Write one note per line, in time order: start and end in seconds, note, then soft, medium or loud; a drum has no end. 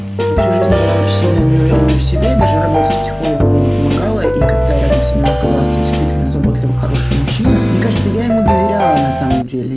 0.00 0.34 G2 medium
0.19 0.37 A#4 medium
0.19 snare soft
0.36 1.34 G2 medium
0.36 0.71 G4 medium
0.36 0.70 A#4 medium
0.36 0.62 E5 medium
0.36 brush sweep soft
0.36 kick soft
0.61 0.71 C#5 medium
0.70 1.69 G4 medium
0.70 1.68 A#4 medium
0.70 1.18 D5 loud
0.70 kick medium
0.70 ride medium
0.87 1.65 G3 soft
0.87 1.65 A#3 soft
0.87 1.65 D4 soft
0.87 1.66 E4 medium
0.87 hi-hat pedal medium
1.21 1.29 C5 medium
1.21 snare soft
1.38 2.35 C2 medium
1.38 brush sweep soft
1.38 kick soft
1.71 1.87 G3 medium
1.71 1.87 A#3 medium
1.71 1.87 D4 medium
1.71 1.87 E4 medium
1.88 snare medium
1.88 hi-hat pedal medium
2.15 2.23 D#5 medium
2.22 2.41 E5 medium
2.22 snare soft
2.39 3.36 G1 medium
2.39 3.38 D5 medium
2.39 2.74 E5 medium
2.39 2.75 A5 medium
2.39 brush sweep soft
2.39 kick soft
2.74 3.38 A#4 medium
2.74 3.23 E5 medium
2.74 3.26 G5 medium
2.90 snare medium
2.90 hi-hat pedal medium
3.23 3.40 E5 medium
3.23 snare soft
3.40 4.37 G1 medium
3.40 4.17 A3 medium
3.40 4.18 B3 medium
3.40 4.18 D4 medium
3.40 4.18 F4 medium
3.40 brush sweep soft
3.40 kick soft
3.90 snare medium
3.90 hi-hat pedal medium
4.24 4.42 B4 medium
4.41 5.39 B1 medium
4.41 5.40 A4 medium
4.41 5.26 B4 medium
4.41 4.94 E5 medium
4.41 brush sweep soft
4.41 kick soft
4.90 5.26 D5 medium
4.90 snare medium
4.90 hi-hat pedal medium
5.24 7.25 B4 medium
5.24 7.25 D5 medium
5.24 7.23 G5 medium
5.24 snare medium
5.24 ride medium
5.42 6.40 D2 medium
5.42 6.20 A3 medium
5.42 6.21 B3 medium
5.42 6.21 D4 medium
5.42 6.21 F4 medium
5.42 brush sweep soft
5.93 snare medium
5.93 hi-hat pedal medium
6.44 7.24 B1 medium
6.44 brush sweep soft
6.44 kick soft
6.94 snare soft
6.94 hi-hat pedal medium
7.11 snare medium
7.28 7.44 B1 medium
7.28 snare medium
7.44 7.92 A1 medium
7.44 8.23 G3 medium
7.44 8.23 B3 medium
7.44 8.23 C4 medium
7.44 8.24 E4 medium
7.44 brush sweep soft
7.44 kick medium
7.44 crash medium
7.95 8.43 G1 medium
7.95 snare medium
7.95 hi-hat pedal medium
8.30 8.47 E5 medium
8.46 9.26 E2 medium
8.46 8.80 C5 medium
8.46 8.80 E5 medium
8.46 8.78 A5 medium
8.46 brush sweep soft
8.46 kick soft
8.80 9.42 C5 medium
8.80 9.42 E5 medium
8.80 9.27 G5 loud
8.96 snare medium
8.96 hi-hat pedal medium
9.30 9.42 A2 medium
9.30 9.42 F5 medium
9.30 snare soft